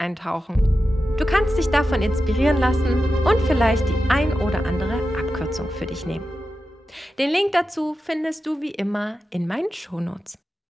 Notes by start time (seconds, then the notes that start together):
0.53 G1 D2 C4 A4 C5, concert bass drum
2.00 D3
2.38 G4
2.63 D2
3.28 A4
3.33 G4
4.19 A4
6.02 G4
6.94 G4